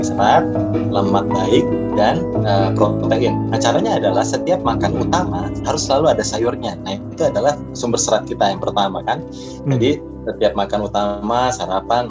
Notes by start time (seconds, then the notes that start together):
Already playing: G#2 D#3 B3 B4 D#5 G#5
0.00 D#4
0.18 B3 G#5
0.36 D#4 B4
0.55 G#2 E5
0.74 B3 E4
0.95 G#3 B4
1.12 B3 E4
1.31 B5
1.51 B3 B4
1.72 E4
1.92 B3 B5
2.14 B4
2.35 A2 E5
2.58 C#4 E4
2.80 E3 C#5
3.03 C#4 E4
3.27 A5
3.54 C#4 C#5
3.81 E4
4.08 C#4 A5
4.36 C#5
4.65 C#2
4.72 G#2
4.80 E3
4.86 G#3
4.94 C#4
5.01 D#4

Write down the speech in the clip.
serat, lemak baik, dan eh, protein. Nah caranya adalah setiap makan utama harus selalu ada sayurnya. Nah itu adalah sumber serat kita yang pertama kan. Jadi setiap makan utama, sarapan,